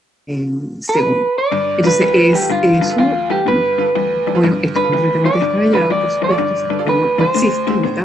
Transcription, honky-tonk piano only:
1.52 1.91 G2 medium
1.84 1.93 F4 medium
1.84 1.93 A4 medium
1.84 1.93 B4 medium
2.01 2.40 D2 medium
2.32 2.37 A4 soft
2.32 2.37 B4 soft
2.41 2.50 F4 soft
2.41 2.50 A4 soft
2.41 2.50 B4 medium
2.50 2.89 G2 medium
2.81 2.85 A4 soft
2.81 2.86 B4 soft
2.90 2.98 F4 medium
2.90 2.98 A4 medium
2.90 2.99 B4 medium
2.98 3.37 D2 medium
3.30 3.38 F4 medium
3.30 3.38 A4 medium
3.30 3.39 B4 medium
3.48 3.86 G2 medium
3.79 3.87 F4 medium
3.79 3.88 A4 medium
3.79 3.88 B4 medium
3.95 4.35 D2 medium
4.26 4.31 A4 soft
4.26 4.31 D5 medium
4.35 4.44 F4 medium
4.35 4.44 A4 medium
4.35 4.44 B4 medium
4.44 4.83 G2 medium
4.76 4.80 A4 soft
4.76 4.80 D5 soft
4.84 4.93 F4 medium
4.84 4.93 A4 medium
4.84 4.93 B4 medium
4.93 5.32 D2 medium
5.25 5.33 F4 medium
5.25 5.34 A4 medium
5.25 5.34 B4 medium
5.42 5.81 G2 medium
5.73 5.81 F4 medium
5.73 5.82 A4 medium
5.73 5.82 B4 medium
5.90 6.29 D2 medium
6.22 6.26 A4 soft
6.22 6.26 B4 soft
6.30 6.39 F4 soft
6.30 6.39 A4 soft
6.30 6.39 D5 medium
6.38 6.77 G2 medium
6.70 6.75 A4 soft
6.70 6.75 B4 soft
6.79 6.87 F4 medium
6.79 6.87 A4 medium
6.79 6.88 D5 medium
6.88 7.27 D2 medium
7.18 7.27 F4 medium
7.18 7.27 A4 medium
7.18 7.27 D5 medium
7.37 7.75 D2 medium
7.67 7.76 E4 medium
7.67 7.76 F#4 medium
7.67 7.76 C5 medium
7.84 8.02 A2 medium

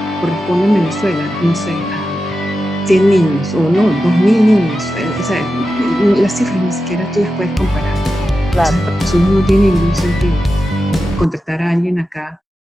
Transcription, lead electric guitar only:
0.00 0.90 A4 medium
0.86 1.34 E5 loud
1.34 1.80 D5 loud
1.81 2.31 C#5 medium
2.29 3.22 B4 medium
3.75 4.73 G4 medium
4.69 5.17 E5 loud
5.17 5.64 D5 medium
5.65 6.10 E5 medium
7.59 8.28 A4 medium
8.28 8.57 G4 medium
8.52 9.00 E5 loud
9.01 9.48 D5 loud
9.49 9.98 C#5 medium
9.96 10.89 B4 medium

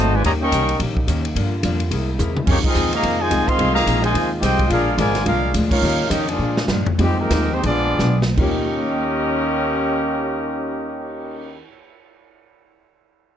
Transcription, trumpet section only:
0.00 0.14 F#4 medium
0.00 0.14 C5 medium
0.00 0.14 D#5 medium
0.00 0.14 A5 loud
0.14 0.25 F4 medium
0.14 0.25 B4 medium
0.14 0.25 D5 medium
0.14 0.25 G#5 loud
0.24 0.32 G4 loud
0.24 0.32 C#5 medium
0.24 0.33 D#5 medium
0.24 0.32 A#5 loud
0.42 0.78 A#4 loud
0.42 0.78 D#5 loud
0.42 0.78 G5 medium
0.42 0.78 C#6 loud
2.49 2.57 A#3 medium
2.49 2.57 D#4 medium
2.49 2.56 G4 medium
2.49 2.57 C#5 medium
2.66 2.91 C4 medium
2.66 2.91 F4 medium
2.66 2.91 G#4 medium
2.66 2.91 D#5 loud
2.94 3.19 G#4 medium
2.94 3.19 D#5 medium
2.94 3.19 F5 medium
2.94 3.19 A#5 loud
3.21 3.48 F4 medium
3.21 3.48 C5 medium
3.21 3.48 D#5 medium
3.21 3.48 G#5 loud
3.48 3.74 G#4 medium
3.48 3.73 D#5 loud
3.48 3.73 F5 loud
3.48 3.76 C6 loud
3.74 4.01 G#4 loud
3.74 4.01 D#5 loud
3.74 4.01 F5 loud
3.74 4.01 A#5 loud
4.03 4.30 F4 medium
4.03 4.29 C5 medium
4.03 4.29 D#5 medium
4.03 4.29 G#5 loud
4.42 4.68 F4 medium
4.42 4.68 C5 medium
4.42 4.68 D#5 medium
4.42 4.68 G5 loud
4.71 4.97 D4 medium
4.71 4.97 G#4 medium
4.71 4.97 A#4 medium
4.71 4.97 F5 loud
4.98 5.24 F4 medium
4.98 5.24 A#4 loud
4.98 5.25 D5 loud
4.98 5.25 G#5 loud
5.26 5.52 D4 medium
5.26 5.52 G#4 medium
5.26 5.52 A#4 medium
5.26 5.52 F5 loud
5.71 6.08 D#4 medium
5.71 6.07 A#4 medium
5.71 6.07 C#5 medium
5.71 6.08 F5 medium
6.11 6.28 C#4 medium
6.11 6.28 G4 medium
6.11 6.28 A#4 medium
6.11 6.28 D#5 medium
6.28 6.66 A#3 medium
6.28 6.66 F4 medium
6.28 6.66 G#4 medium
6.28 6.66 D5 medium
7.01 7.18 G#3 medium
7.01 7.18 C4 medium
7.01 7.18 G4 medium
7.19 7.50 G#3 medium
7.19 7.50 D#4 medium
7.19 7.51 G4 medium
7.19 7.51 A#4 loud
7.51 7.64 G#3 medium
7.51 7.64 D#4 medium
7.51 7.65 G4 medium
7.51 7.64 C5 loud
7.66 8.20 B3 medium
7.66 8.20 F4 medium
7.66 8.20 G#4 medium
7.66 8.19 D5 loud
8.38 11.62 C#4 medium
8.38 11.62 G4 medium
8.38 11.62 A#4 medium
8.38 11.61 D#5 medium

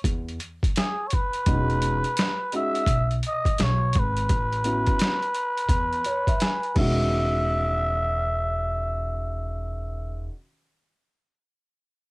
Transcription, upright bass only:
0.04 0.37 E2 medium
1.47 2.01 E1 medium
2.86 3.19 B1 medium
3.59 3.91 B1 medium
3.96 4.27 G#1 medium
4.30 4.83 A1 medium
5.69 6.02 E2 medium
6.76 10.27 E1 medium

